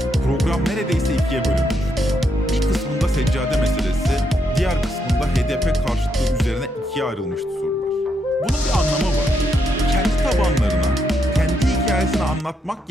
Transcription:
Already playing: G3 F4 B4 C5
0.01 closed hi-hat
0.14 C2 C3 A#3 E4 A#4, kick, closed hi-hat
0.40 C2, kick, closed hi-hat
0.53 closed hi-hat
0.66 C5, snare, closed hi-hat
0.92 C2, kick, closed hi-hat
1.05 closed hi-hat
1.18 E5, kick, closed hi-hat
1.44 C2, closed hi-hat
1.58 closed hi-hat
1.70 G1, snare, closed hi-hat
1.97 G1 C5, open hi-hat
2.09 closed hi-hat
2.23 G#1 G#3 C4 D#4 A#4, kick, closed hi-hat
2.49 G#1, closed hi-hat
2.62 closed hi-hat
2.75 C5, snare, closed hi-hat
3.01 G#1, kick, closed hi-hat
3.14 closed hi-hat
3.27 D#5, kick, closed hi-hat
3.53 G#1, closed hi-hat
3.66 closed hi-hat
3.79 F1, snare, closed hi-hat
4.05 G1 F5, kick, open hi-hat
4.18 closed hi-hat
4.31 F1 F3 G#4 D#5, kick, closed hi-hat
4.57 F1, kick, closed hi-hat
4.71 closed hi-hat
4.83 F5, snare, closed hi-hat
5.09 F1 F5, kick, closed hi-hat
5.23 closed hi-hat
5.36 D#5, kick, closed hi-hat
5.62 F1, closed hi-hat
5.75 closed hi-hat
5.88 G#1 F5, snare, closed hi-hat
6.14 F1 C5, open hi-hat
6.27 closed hi-hat
6.40 B4, kick, snare
6.75 A4
6.92 A4
7.18 G4
8.23 C5
8.42 F5
8.49 F1 F3 D#4 G4 G#4 D#5, kick, closed hi-hat, crash, downlifter
8.62 closed hi-hat
8.75 F4, kick, closed hi-hat
8.88 D#4, closed hi-hat
9.01 F1 F4 D5, snare, closed hi-hat
9.14 D#4, closed hi-hat
9.27 F1 D4 D#5, kick, closed hi-hat
9.40 D4, closed hi-hat
9.53 F1 C4 F5, kick, closed hi-hat
9.66 D#4, closed hi-hat
9.79 F1 D#4 F5, closed hi-hat
9.92 closed hi-hat
10.05 F1 D#4 D#5, snare, closed hi-hat
10.18 closed hi-hat
10.31 A#1 F4 C5, closed hi-hat
10.44 closed hi-hat
10.57 C2 C3 G3 D#4 G4 D#5, kick, closed hi-hat
10.70 closed hi-hat
10.83 F4, closed hi-hat
10.97 D#4, closed hi-hat
11.09 C2 F4 D5, snare, closed hi-hat
11.23 D#4, closed hi-hat
11.36 C2 D4 D#5, kick, closed hi-hat
11.49 D4, closed hi-hat
11.62 C2 C4 F5, kick, closed hi-hat
11.75 D#4, closed hi-hat
11.88 C2 D#4 F5, closed hi-hat
12.01 closed hi-hat
12.14 C2 D#4 D#5, snare, closed hi-hat
12.27 closed hi-hat

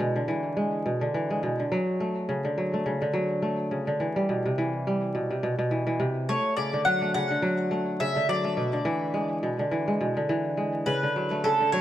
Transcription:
Already playing: G#3
0.00 B2
0.16 D3
0.28 E3
0.57 G#3
0.86 B2
1.01 D3
1.14 E3
1.30 G#3
1.43 B2
1.60 D3
1.72 F#3
2.00 A3
2.29 C#3
2.45 D3
2.58 F#3
2.74 A3
2.86 C#3
3.02 D3
3.14 F#3
3.42 A3
3.71 C#3
3.87 D3
4.00 E3
4.16 G3
4.29 B2
4.45 C3
4.58 E3
4.87 G3
5.15 B2
5.31 C3
5.43 B2
5.59 B2
5.71 E3
5.87 E3
6.00 C3
6.29 A3 C#5
6.57 C#3 D5
6.73 D3
6.85 F#3 F#5
7.02 A3
7.14 C#3 F#5
7.30 D3
7.42 F#3
7.71 A3
8.00 C#3 E5
8.16 D3
8.29 F#3 D5
8.44 A3
8.57 B2
8.73 D3
8.85 E3
9.14 G#3
9.43 B2
9.59 D3
9.71 E3
9.88 G#3
10.01 B2
10.17 D3
10.29 E3
10.57 G#3
10.86 C#3 B4
11.03 D3
11.16 F#3
11.31 A3
11.44 C#3 A4
11.60 D3
11.72 F#3 C#5

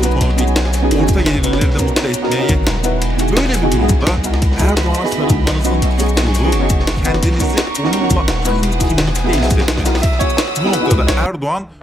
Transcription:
Already playing: B1 D#5, sub drop
0.02 B3 C#4 D#4 F#4 B4 C#5 G#5, closed hi-hat, ride, cabasa
0.21 B1, closed hi-hat, ride
0.30 ride
0.36 B3 C#4 D#4 F#4, closed hi-hat, ride, cabasa
0.41 G#4
0.48 cabasa
0.56 snare, closed hi-hat, ride
0.65 snare
0.74 snare, open hi-hat, ride, cabasa
0.82 B3 C#4 D#4 F#4 G#4
0.91 F#1, closed hi-hat, ride
0.98 B3 C#4 D#4 F#4
1.03 G#4
1.08 kick, closed hi-hat, ride, cabasa
1.17 snare
1.26 snare, closed hi-hat, ride
1.35 kick
1.42 B3 C#4 D#4 F#4 B4, closed hi-hat, ride, cabasa
1.53 snare
1.61 B3 F#5 A#5, kick, closed hi-hat, ride
1.70 snare
1.76 B3 C#4 D#4 F#4, kick, closed hi-hat, ride, cabasa
1.81 A#4
1.88 cabasa
1.96 snare, closed hi-hat, ride
2.06 snare
2.13 closed hi-hat, ride, cabasa
2.22 B3 C#4 D#4 F#4 A#4, snare
2.32 closed hi-hat, ride
2.38 B3 C#4 D#4 F#4
2.43 A#4
2.49 G#1, kick, closed hi-hat, ride, cabasa
2.66 D#1, snare, closed hi-hat, ride
2.76 snare
2.83 B3 D#4 E4 F#4 B4, closed hi-hat, ride, cabasa
3.01 E1 D#5 G#5, closed hi-hat, ride
3.10 ride
3.16 B3 D#4 E4 F#4, closed hi-hat, ride, cabasa
3.22 G#4
3.28 cabasa
3.37 snare, closed hi-hat, ride
3.46 snare
3.54 snare, open hi-hat, ride, cabasa
3.62 B3 D#4 E4 F#4 G#4
3.71 B1, closed hi-hat, ride
3.79 B3 D#4 E4 F#4
3.84 G#4
3.89 kick, closed hi-hat, ride, cabasa
3.99 snare
4.07 B1, snare, closed hi-hat, ride
4.16 kick
4.23 C#2 B3 D#4 E4 F#4 A#4, closed hi-hat, ride, cabasa
4.34 snare
4.42 B5, kick, closed hi-hat, ride
4.51 snare
4.57 B3 D#4 E4 F#4, kick, closed hi-hat, ride, cabasa
4.62 G#4
4.69 cabasa
4.76 snare, closed hi-hat, ride
4.86 snare
4.94 closed hi-hat, ride, cabasa
5.03 B3 D#4 E4 F#4 G#4, snare
5.11 closed hi-hat, ride
5.19 B3 D#4 E4 F#4
5.24 G#4
5.30 C#2, kick, closed hi-hat, ride, cabasa
5.47 B1, snare, closed hi-hat, ride
5.56 snare
5.63 B3 C#4 D#4 F#4 B4 G#5 C#6, closed hi-hat, ride, cabasa
5.82 B1, closed hi-hat, ride
5.92 ride
5.97 B3 C#4 D#4 F#4, closed hi-hat, ride, cabasa
6.03 G#4
6.09 cabasa
6.17 snare, closed hi-hat, ride
6.26 snare
6.34 snare, open hi-hat, ride, cabasa
6.43 B3 C#4 D#4 F#4 G#4
6.52 F#1, closed hi-hat, ride
6.59 B3 C#4 D#4 F#4
6.64 G#4
6.70 kick, closed hi-hat, ride, cabasa
6.80 snare
6.87 snare, closed hi-hat, ride
6.97 kick
7.04 B3 C#4 D#4 F#4 B4, closed hi-hat, ride, cabasa
7.14 snare
7.23 F#5 A#5 C#6, kick, closed hi-hat, ride
7.32 snare
7.37 B3 C#4 D#4 F#4, kick, closed hi-hat, ride, cabasa
7.43 A#4
7.50 cabasa
7.57 snare, closed hi-hat, ride
7.67 snare
7.75 closed hi-hat, ride, cabasa
7.83 B3 C#4 D#4 F#4 A#4, snare
7.93 closed hi-hat, ride
7.99 B3 C#4 D#4 F#4
8.05 A#4
8.10 G#1, kick, closed hi-hat, ride, cabasa
8.28 D#1, snare, closed hi-hat, ride
8.38 snare
8.44 B3 D#4 E4 F#4 B4, closed hi-hat, ride, cabasa
8.63 E1 G#5 D#6, closed hi-hat, ride
8.72 ride, cabasa
8.78 B3 D#4 E4 F#4, kick, closed hi-hat, ride, cabasa
8.83 G#4
8.90 cabasa
8.98 snare, closed hi-hat, ride
9.07 snare
9.16 snare, open hi-hat, ride, cabasa
9.24 B3 D#4 E4 F#4 G#4
9.33 B1, snare, closed hi-hat, ride
9.38 B3 D#4, snare, ride
9.42 E4 F#4 G#4, snare, ride
9.50 kick, closed hi-hat, ride, cabasa
9.60 snare, ride
9.68 snare, closed hi-hat
9.77 kick, snare, ride
9.84 B3 D#4 E4 F#4 A#4, snare, closed hi-hat, ride, cabasa
9.94 snare, ride
10.02 E5 F#5 B5 E6, kick, closed hi-hat, ride
10.12 snare
10.18 B3 D#4 E4 F#4 C#5, kick, closed hi-hat, ride, cabasa
10.23 G#4
10.30 cabasa
10.37 snare, closed hi-hat, ride
10.48 snare
10.56 closed hi-hat, ride, cabasa
10.64 B3 D#4 E4 F#4 G#4, snare
10.72 B4, closed hi-hat, ride
10.80 B3 D#4 E4 F#4
10.85 G#4
10.90 C#2, kick, closed hi-hat, ride, cabasa
11.07 B1 C#5, snare, closed hi-hat, ride
11.18 snare

